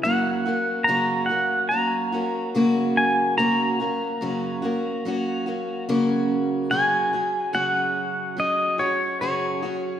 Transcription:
<<
  \new Staff \with { instrumentName = "Pedal steel guitar" } { \time 4/4 \key fis \mixolydian \tempo 4 = 72 fis''4 ais''8 fis''8 ais''4 r8 gis''8 | ais''2. r4 | gis''4 fis''4 dis''8 cis''8 cis''4 | }
  \new Staff \with { instrumentName = "Steel-string acoustic guitar" } { \time 4/4 \key fis \mixolydian <fis, cis fis ais cis' fis'>8 <fis ais cis' fis'>8 <fis, cis fis ais cis' fis'>8 <fis ais cis' fis'>8 <fis ais cis' fis'>8 <fis ais cis' fis'>8 <fis, cis fis ais cis' fis'>4 | <fis, cis fis ais cis' fis'>8 <fis ais cis' fis'>8 <fis, cis fis ais cis' fis'>8 <fis ais cis' fis'>8 <fis ais cis' fis'>8 <fis ais cis' fis'>8 <fis, cis fis ais cis' fis'>4 | <fis, cis fis cis' fis' gis'>8 <fis cis' fis' gis'>8 <fis, cis fis cis' fis' gis'>4 <fis cis' fis' gis'>8 <fis cis' fis' gis'>8 <fis, cis fis cis' fis' gis'>8 <fis cis' fis' gis'>8 | }
>>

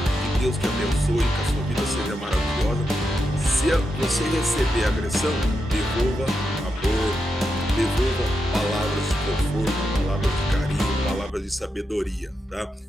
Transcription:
<<
  \new Staff \with { instrumentName = "Tonewheel organ" } { \time 4/4 \key g \dorian \tempo 4 = 106 << { a'1 | g'2. c''4 | e''1 | g''4. e''8 g'4 a'4~ |
a'1 | } \\ { d'1~ | d'2. f'4 | a'1 | c''4. a'8 c'4 d'4 |
d'1 | } >> }
  \new Staff \with { instrumentName = "Tonewheel organ" } { \time 4/4 \key g \dorian g1~ | g2. bes4 | d'1 | f'4. d'8 f4 g4~ |
g1 | }
  \new Staff \with { instrumentName = "Distorted electric guitar" } { \clef bass \time 4/4 \key g \dorian <g, d g>8 <g, d>8 <bes, f bes>8 <g, d>8 <g, d g>8 <g, d>8 <c g c'>8 r8 | <d a d'>8 <g, d>8 <g, d g>8 <g, d>8 <c g c'>8 <g, d>8 <bes, f bes>4 | <d, a, d>8 <d, a,>8 <f, c f>8 <d, a,>8 <d, a, d>8 <d, a,>8 <g, d g>8 r8 | <f, c f>4. <g, d g>8 <f, c f>4 <g, d g>4 |
<g, d g>8 <g, d>8 <bes, f bes>8 <g, d>8 <g, d g>8 <g, d>8 <c g c'>8 r8 | }
  \new Staff \with { instrumentName = "Distorted electric guitar" } { \clef bass \time 4/4 \key g \dorian <g, d g>8 <g, d>8 <bes, f bes>8 <g, d>8 <g, d g>8 <g, d>8 <c g c'>8 r8 | <d a d'>8 <g, d>8 <g, d g>8 <g, d>8 <c g c'>8 <g, d>8 <bes, f bes>4 | <d, a, d>8 <d, a,>8 <f, c f>8 <d, a,>8 <d, a, d>8 <d, a,>8 <g, d g>8 r8 | <f, c f>4. <g, d g>8 <f, c f>4 <g, d g>4 |
<g, d g>8 <g, d>8 <bes, f bes>8 <g, d>8 <g, d g>8 <g, d>8 <c g c'>8 r8 | }
  \new Staff \with { instrumentName = "Distorted electric guitar" } { \clef bass \time 4/4 \key g \dorian <g, d g>8 <g, d>8 <bes, f bes>8 <g, d>8 <g, d g>8 <g, d>8 <c g c'>8 r8 | <d a d'>8 <g, d>8 <g, d g>8 <g, d>8 <c g c'>8 <g, d>8 <bes, f bes>4 | <d, a, d>8 <d, a,>8 <f, c f>8 <d, a,>8 <d, a, d>8 <d, a,>8 <g, d g>8 r8 | <f, c f>4. <g, d g>8 <f, c f>4 <g, d g>4 |
<g, d g>8 <g, d>8 <bes, f bes>8 <g, d>8 <g, d g>8 <g, d>8 <c g c'>8 r8 | }
  \new Staff \with { instrumentName = "Picked electric bass" } { \clef bass \time 4/4 \key g \dorian g,,8 g,,8 bes,,8 g,,8 g,,8 g,,8 c,8 r8 | d,8 g,,8 g,,8 g,,8 c,8 g,,8 bes,,4 | d,,8 d,,8 f,,8 d,,8 d,,8 d,,8 g,,8 r8 | f,,4. g,,8 f,,4 g,,4 |
g,,8 g,,8 bes,,8 g,,8 g,,8 g,,8 c,8 r8 | }
  \new DrumStaff \with { instrumentName = "Drums" } \drummode { \time 4/4 <cymc bd>8 <cymc bd>8 <cymc sn>8 <cymc bd>8 <cymc bd>8 <cymc bd>8 <cymc sn>8 <cymc sn>8 | <cymc bd>16 sn16 <cymc bd>8 <cymc sn>8 <cymc bd>8 <cymc bd>8 <cymc bd>8 <cymc sn>8 <cymc sn>8 | <cymc bd>16 sn16 <cymc bd>8 <cymc sn>8 <cymc bd>8 <cymc bd>8 <cymc bd>8 <cymc sn>8 <cymc sn>8 | <cymc bd>16 sn16 cymc8 <cymc sn>8 <cymc bd>8 <cymc bd>8 cymc8 <cymc sn>8 <cymc sn>8 |
<cymc bd>8 <cymc bd>8 <cymc sn>8 <cymc bd>8 <cymc bd>8 <cymc bd>8 <cymc sn>8 <cymc sn>8 | }
>>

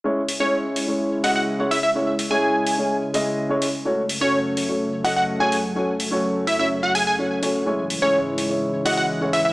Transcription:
<<
  \new Staff \with { instrumentName = "Digital synth lead" } { \time 4/4 \key cis \minor \tempo 4 = 126 r8. cis''16 r4. fis''16 fis''16 r8 e''16 e''16 | r8. gis''4. r4. r16 | r8. cis''16 r4. fis''16 fis''16 r16 gis''16 r8 | r4. e''16 e''16 r16 fis''16 gis''16 gis''16 r4 |
r8. cis''16 r4. fis''16 fis''16 r8 e''16 e''16 | }
  \new Staff \with { instrumentName = "Grand piano" } { \time 4/4 \key cis \minor <gis cis' e' cis''>16 r8 <gis cis' e' cis''>4 <gis cis' e' cis''>8. <gis cis' e' dis''>8. <gis cis' e' cis''>16 r8 | <gis cis' e' cis''>16 r8 <gis cis' e' cis''>4 <gis cis' e' cis''>8. <gis cis' e' dis''>8. <gis cis' e' cis''>16 r8 | <a cis' fis' cis''>16 r8 <a cis' fis' cis''>4 <a cis' fis' cis''>8. <a cis' fis' dis''>8. <a cis' fis' cis''>16 r8 | <a cis' fis' cis''>16 r8 <a cis' fis' cis''>4 <a cis' fis' cis''>8. r8 <a cis' fis' cis''>8 <a cis' fis' cis''>8 |
<gis cis' e' cis''>16 r8 <gis cis' e' cis''>4 <gis cis' e' cis''>8. <gis cis' e' dis''>8. <gis cis' e' cis''>16 r8 | }
  \new Staff \with { instrumentName = "Analog synth pad" } { \clef bass \time 4/4 \key cis \minor <cis gis e'>1~ | <cis gis e'>1 | <fis, a>1~ | <fis, a>1 |
<cis, gis, e>1 | }
  \new DrumStaff \with { instrumentName = "Drums" } \drummode { \time 4/4 r8 hho8 r8 hho8 r8 hho8 r8 hho8 | r8 hho8 r8 hho8 r8 hho8 r8 hho8 | r8 hho8 r8 hho8 r8 hho8 r8 hho8 | r8 hho8 r8 hho8 r8 hho8 r8 hho8 |
r8 hho8 r8 hho8 r8 hho8 r8 hho8 | }
>>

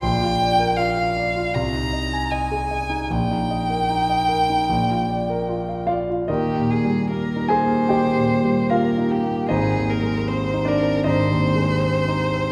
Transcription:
<<
  \new Staff \with { instrumentName = "Violin" } { \time 4/4 \key ees \major \tempo 4 = 76 g''4 f''4 bes''4 aes''4 | g''2.~ g''8 r8 | g'8 aes'8 bes'8 c''4. bes'8 g'8 | aes'8 bes'8 c''8 bes'8 c''2 | }
  \new Staff \with { instrumentName = "Grand piano" } { \time 4/4 \key ees \major << { r1 | r2. r8 <f' f''>8 | <ees' bes' ees''>4. <aes' aes''>8 <g' ees'' g''>4 <f' f''>4 | <ees' c'' ees''>4. <d' d''>8 <ees' c'' ees''>4 r4 | } \\ { bes,,16 f'16 d''16 bes'16 f'16 f''16 d''16 f'16 c,16 ees'16 ees''16 aes''16 ees''16 aes'16 ees''16 ees'16 | bes,,16 ees'16 ees''16 bes'16 ees'16 ees''16 bes'16 ees'16 bes,,16 f'16 d''16 bes'16 f'16 f''16 d''16 f'16 | \tuplet 3/2 { ees,8 bes,8 g8 bes8 ees'8 bes8 ees,8 bes,8 g8 bes8 ees'8 bes8 } | \tuplet 3/2 { aes,,8 ees,8 aes8 c'8 ees'8 c'8 aes,,8 ees,8 aes8 c'8 ees'8 c'8 } | } >> }
>>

